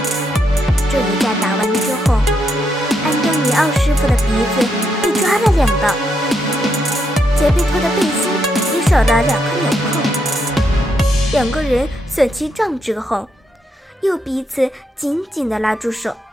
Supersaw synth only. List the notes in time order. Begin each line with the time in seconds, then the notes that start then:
Already playing: D3 C#4 B4
0.36 F#3 D4 A4
2.06 D3 C#4 B4
3.76 F#3 A3 G#4
5.46 D3 C#4 B4
7.16 F#3 D4 A4
8.87 C#3 D3 B4
10.57 F#3 A3 G#4